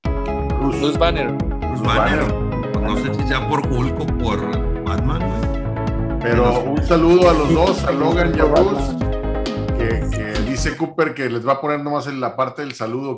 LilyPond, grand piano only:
\new Staff \with { instrumentName = "Grand piano" } { \time 4/4 \key cis \minor \tempo 4 = 134 <cis' e' gis'>4~ <cis' e' gis'>16 r16 <cis' e' gis'>16 <cis' e' gis'>4. r8. | <bis dis' gis'>8 r16 <bis dis' gis'>8. r16 <bis dis' gis'>4. r8. | <b e' gis'>4~ <b e' gis'>16 r16 <b e' gis'>16 <b e' gis'>4. r16 <cis' e' a'>8~ | <cis' e' a'>8 r16 <cis' e' a'>8. r16 <cis' e' a'>4. r8. |
<cis' e' gis'>4~ <cis' e' gis'>16 r16 <cis' e' gis'>8 r16 <cis' e' gis'>4~ <cis' e' gis'>16 r8 | <bis dis' gis'>8 <bis dis' gis'>16 <bis dis' gis'>4. r4. r16 | }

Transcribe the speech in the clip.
Bruce. Bruce Banner. Bruce Bruce Banner. Banner. Pues no sé si sea por Hulk o por Batman, güey. Pero un saludo a los dos, a Logan y a Bruce, que, que dice Cooper que les va a poner nomás en la parte del saludo,